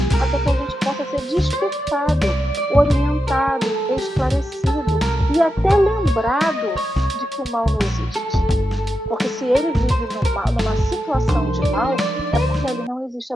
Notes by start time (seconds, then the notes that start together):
Already playing: G3 G#3 B3 F4 G#4
0.10 C2 A#4, kick, closed hi-hat, crash
0.46 C5, kick, closed hi-hat
0.68 muted fingered electric bass stroke
0.81 snare, closed hi-hat
1.17 muted fingered electric bass stroke, open hi-hat
1.37 D2, snare
1.50 D5, closed hi-hat
1.72 closed hi-hat
1.87 muted fingered electric bass stroke, closed hi-hat
2.06 D#2 C5, closed hi-hat
2.22 C2 D5, snare, closed hi-hat
2.55 D5, closed hi-hat
2.75 A#1, kick
2.85 D5
2.90 C2 C5, kick, closed hi-hat
3.27 A#4, closed hi-hat
3.47 muted fingered electric bass stroke
3.61 A4, snare, closed hi-hat
3.91 A4
3.97 G4, muted fingered electric bass stroke, open hi-hat
4.16 D2, kick, snare
4.30 kick, closed hi-hat
4.52 closed hi-hat
4.64 A4, muted fingered electric bass stroke, kick, closed hi-hat
4.87 D#2, closed hi-hat
5.01 C2 A#4, snare, closed hi-hat
5.20 kick
5.34 closed hi-hat
5.57 A1
5.70 A#1 C#5, kick, closed hi-hat
6.05 C#5, kick, closed hi-hat
6.27 muted fingered electric bass stroke
6.41 D#5, snare, closed hi-hat
6.75 C#5, muted fingered electric bass stroke, open hi-hat
6.96 C2, snare
7.10 closed hi-hat
7.32 closed hi-hat
7.45 muted fingered electric bass stroke, closed hi-hat
7.65 C#2, closed hi-hat
7.80 A#1, snare, closed hi-hat
8.14 A4, closed hi-hat
8.34 F1, kick
8.49 G1, kick, closed hi-hat
8.71 snare
8.87 closed hi-hat
9.05 muted fingered electric bass stroke
9.20 snare, closed hi-hat
9.55 A#4, muted fingered electric bass stroke, closed hi-hat
9.75 A1, kick, snare
9.89 C5, kick, closed hi-hat
10.10 snare, closed hi-hat
10.22 A#4, muted fingered electric bass stroke, kick, closed hi-hat
10.45 A#1, closed hi-hat
10.59 G1 A4, snare, closed hi-hat
10.79 kick
10.92 closed hi-hat
11.14 A#1
11.28 C2 F3 D4 D#4 A#4 C5, kick, closed hi-hat
11.62 D5, kick, closed hi-hat
11.73 C5
11.84 A#4, muted fingered electric bass stroke
11.92 C5
11.98 D5, snare, closed hi-hat
12.19 muted fingered electric bass stroke
12.33 D2 C5, open hi-hat
12.54 snare
12.68 closed hi-hat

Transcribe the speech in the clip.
até que a gente possa ser despertado, orientado, esclarecido e até lembrado de que o mal não existe. Porque se ele vive numa, numa situação de mal, é porque ali não existe a